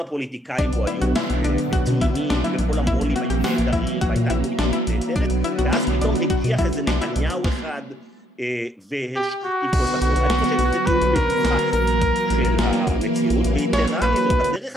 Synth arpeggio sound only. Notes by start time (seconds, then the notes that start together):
0.59 D4
0.87 E4
1.01 F#4
1.16 E4
1.44 D4
1.73 F#4
2.01 E4
2.30 D4
2.44 E4
2.87 E4
3.16 F#4
3.30 G4
3.44 F#4
3.73 E4
4.01 F#4
4.30 E4
4.59 D4
4.73 E4
5.16 D4
5.44 E4
5.59 F#4
5.73 E4
6.01 D4
6.30 F#4
6.59 E4
6.87 D4
7.01 E4